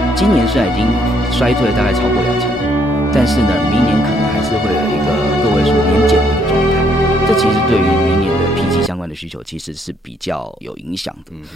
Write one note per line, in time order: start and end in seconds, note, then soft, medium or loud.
0.00 0.53 B1 soft
0.00 0.53 B2 medium
0.00 0.61 E4 medium
0.00 0.13 D5 soft
0.00 0.13 F#5 soft
0.14 1.12 D5 soft
0.14 1.12 F#5 soft
0.14 1.14 F#5 soft
0.64 1.52 B1 medium
0.64 1.52 B2 medium
0.64 1.64 D4 medium
1.13 2.10 D5 soft
1.13 2.09 F#5 soft
1.13 2.11 F#5 soft
1.63 2.49 B1 medium
1.63 2.49 B2 medium
1.63 2.61 F#4 medium
2.12 2.60 D5 soft
2.12 2.60 F#5 soft
2.60 3.46 D2 medium
2.60 4.02 D4 medium
3.09 4.03 D5 soft
3.09 4.03 F#5 soft
3.09 4.04 F#5 soft
3.57 4.41 D2 medium
4.05 4.52 E4 medium
4.05 4.97 D5 soft
4.05 4.97 F#5 soft
4.05 4.98 F#5 soft
4.52 5.35 D2 medium
4.52 5.44 F#4 medium
4.99 5.92 D5 soft
4.99 5.92 F#5 soft
5.45 6.30 D2 medium
5.45 6.42 A4 medium
5.93 6.40 D5 soft
5.93 6.40 F#5 soft
6.41 7.23 E1 medium
6.41 7.22 E2 medium
6.41 8.25 G4 medium
6.41 6.86 C#5 soft
6.41 6.87 E5 soft
6.41 6.86 G5 soft
6.87 7.77 C#5 soft
6.87 7.78 E5 soft
6.87 7.77 G5 soft
7.33 8.14 E1 medium
7.33 8.15 E2 medium
7.80 8.25 C#5 soft
7.80 8.25 E5 soft
7.80 8.25 G5 soft
8.24 8.86 F1 medium
8.24 8.86 F2 medium
8.24 8.86 G#4 medium
8.24 8.71 B4 soft
8.24 8.71 D5 soft
8.24 8.70 F5 soft
8.71 8.86 B4 soft
8.71 8.86 D5 soft
8.71 8.86 F5 medium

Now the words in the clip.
今年虽然已经衰退了大概超过两成，但是呢，明年可能还是会有一个个位数年减的一个状态。这其实对于明年的 PC 相关的需求其实是比较有影响的。